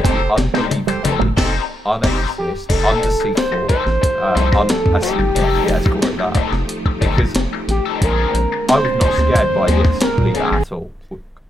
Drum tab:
CC |--------x---x---|x---------------|----------------|----------------|
HH |x-x-xxx---------|x-x-x-x-x-x-x-x-|x-x-x-x-x-x-x-x-|x-x-x-x-x-x-x-x-|
SD |o-oo----o---o---|----o--o--ooo---|----o--o----o-o-|----o--o--ooo---|
T1 |----o-o---------|----------------|----------------|----------------|
T2 |-------o--------|----------------|----------------|----------------|
BD |o-------o---o---|o-----o-o--o-o--|---o--o--ooo----|o-----o-o--o-o--|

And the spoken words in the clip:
it the Unbelievably Unexorcist, Undeceitful, uh, un- a sleeper. Yeah, let's call it that, because I was not scared by the Exorcist Believer at all.